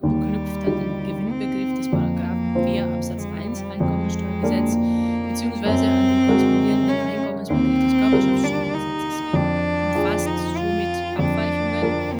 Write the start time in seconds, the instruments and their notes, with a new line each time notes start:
0.03 upright piano D#2, cello G3
0.66 upright piano D#4 F4 G4
1.31 cello C4
1.93 upright piano F2, cello A#3
2.55 upright piano C4 F4 C5
3.18 cello G#3
3.48 cello G3
3.80 upright piano F2, cello G#3
4.43 upright piano A#3 D4 A#4
4.73 cello A#3
5.66 upright piano F#2, cello C4
6.28 upright piano G#3 F#4 A#4
6.89 cello C#4
7.50 upright piano D#2, cello C4
8.12 upright piano G3 F4 A#4
8.44 cello D4
8.74 cello D#4
9.33 upright piano F2, cello D4
9.95 upright piano F3 F4 G#4
10.26 cello D#4
10.57 cello F4
11.19 upright piano F2, cello D4
11.82 upright piano F3 F4 A#4
12.14 cello A#3